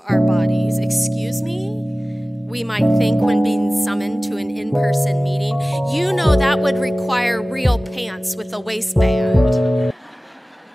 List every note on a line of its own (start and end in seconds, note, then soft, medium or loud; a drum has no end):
0.09 1.20 B2 medium
0.09 1.20 F#3 medium
0.09 1.21 A3 medium
0.09 1.21 D4 medium
0.09 1.22 C#5 medium
0.09 1.22 E5 medium
2.79 3.09 B2 medium
2.79 3.09 F#3 medium
2.79 3.10 A3 medium
2.79 3.10 D4 medium
2.79 3.10 C#5 medium
2.79 3.11 E5 medium
3.20 4.29 G#3 medium
3.20 4.30 D4 medium
3.20 4.30 B4 medium
3.20 4.30 F#5 medium
3.24 4.31 G#5 medium
4.72 5.68 C#3 medium
4.72 5.68 C#4 medium
4.72 5.50 B4 medium
4.72 5.51 D#5 medium
4.72 5.50 F5 medium
5.51 5.73 F5 medium
5.51 5.72 C#6 medium
5.72 6.10 C#5 medium
5.72 6.09 A#5 medium
6.11 6.48 B4 soft
6.11 6.48 G#5 medium
6.24 7.35 F#3 medium
6.24 7.36 F#4 medium
6.24 7.36 A4 medium
6.24 7.36 C#5 medium
6.24 7.37 E5 medium
6.24 kick loud
6.29 closed hi-hat medium
6.65 closed hi-hat soft
7.03 closed hi-hat medium
7.43 closed hi-hat soft
7.65 kick medium
7.84 closed hi-hat medium
8.58 closed hi-hat soft
8.96 9.25 F#3 medium
8.96 9.26 F#4 medium
8.96 9.26 A4 medium
8.96 9.27 C#5 medium
8.96 9.27 E5 medium
8.96 kick medium
9.34 9.91 B2 medium
9.34 9.91 B3 medium
9.34 9.91 A4 medium
9.34 9.91 C#5 medium
9.34 9.44 D5 medium
9.34 kick loud
9.34 closed hi-hat medium
9.45 9.91 D#5 loud
9.72 closed hi-hat soft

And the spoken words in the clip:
our bodies. Excuse me? We might think when being summoned to an in person meeting, you know that would require real pants with a waistband